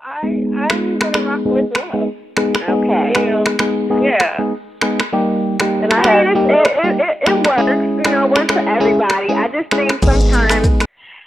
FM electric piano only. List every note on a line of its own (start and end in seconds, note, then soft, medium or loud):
0.23 0.67 G#3 medium
0.23 0.67 B3 medium
0.23 0.67 D#4 medium
0.23 0.67 G#4 medium
0.71 1.12 G#3 medium
0.71 1.12 B3 medium
0.71 1.12 D#4 medium
0.71 1.12 G#4 medium
1.15 1.43 G#3 medium
1.15 1.43 B3 medium
1.15 1.43 D#4 medium
1.15 1.44 G#4 medium
1.45 1.64 G#3 medium
1.45 1.64 B3 medium
1.45 1.64 D#4 medium
1.45 1.64 G#4 medium
1.93 2.08 G#3 medium
1.93 2.08 B3 medium
1.93 2.08 D#4 medium
1.93 2.08 G#4 medium
2.37 2.56 G#3 medium
2.37 2.56 B3 medium
2.37 2.56 D#4 medium
2.37 2.56 G#4 medium
2.68 3.12 G#3 medium
2.68 3.12 B3 medium
2.68 3.12 D#4 medium
2.68 3.12 G#4 loud
3.16 3.56 G#3 medium
3.16 3.57 B3 medium
3.16 3.57 D#4 medium
3.16 3.57 G#4 medium
3.59 3.88 G#3 medium
3.59 3.88 B3 medium
3.59 3.88 D#4 medium
3.59 3.88 G#4 medium
3.90 4.09 G#3 medium
3.90 4.09 B3 medium
3.90 4.09 D#4 medium
3.90 4.09 G#4 medium
4.38 4.53 G#3 medium
4.38 4.53 B3 medium
4.38 4.53 D#4 medium
4.38 4.53 G#4 medium
4.82 5.01 G#3 medium
4.82 5.01 B3 medium
4.82 5.01 D#4 medium
4.82 5.01 G#4 medium
5.13 5.57 G3 medium
5.13 5.57 A#3 medium
5.13 5.57 D#4 medium
5.13 5.57 G4 loud
5.61 6.01 G3 medium
5.61 6.01 A#3 medium
5.61 6.02 D#4 medium
5.61 6.02 G4 medium
6.04 6.33 G3 medium
6.04 6.33 A#3 medium
6.04 6.33 D#4 medium
6.04 6.33 G4 medium
6.35 6.54 G3 medium
6.35 6.54 A#3 medium
6.35 6.54 D#4 medium
6.35 6.54 G4 loud
6.83 6.98 G3 medium
6.83 6.98 A#3 medium
6.83 6.98 D#4 medium
6.83 6.98 G4 medium
7.27 7.46 G3 medium
7.27 7.46 A#3 medium
7.27 7.46 D#4 medium
7.27 7.46 G4 medium
7.57 8.02 G#3 medium
7.57 8.02 C#4 medium
7.57 8.02 E4 medium
7.57 8.02 G#4 loud
8.06 8.46 G#3 medium
8.06 8.46 C#4 medium
8.06 8.47 E4 medium
8.06 8.47 G#4 medium
8.49 8.78 G#3 medium
8.49 8.78 C#4 medium
8.49 8.78 E4 medium
8.49 8.78 G#4 medium
8.80 8.99 G#3 medium
8.80 8.99 C#4 medium
8.80 8.99 E4 medium
8.80 8.99 G#4 loud
9.28 9.43 G#3 medium
9.28 9.43 C#4 medium
9.28 9.43 E4 medium
9.28 9.43 G#4 medium
9.72 9.91 G#3 medium
9.72 9.91 C#4 medium
9.72 9.91 E4 medium
9.72 9.91 G#4 medium
10.02 10.46 G#3 medium
10.02 10.47 B3 medium
10.02 10.47 D#4 medium
10.02 10.47 G#4 loud
10.51 10.86 G#3 medium
10.51 10.86 B3 medium
10.51 10.86 D#4 medium
10.51 10.86 G#4 medium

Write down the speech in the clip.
I I'm gonna rock with love. Okay. You know. Yeah. And I, I have, mean, it, it, it it works. You know, it works for everybody. I just think sometimes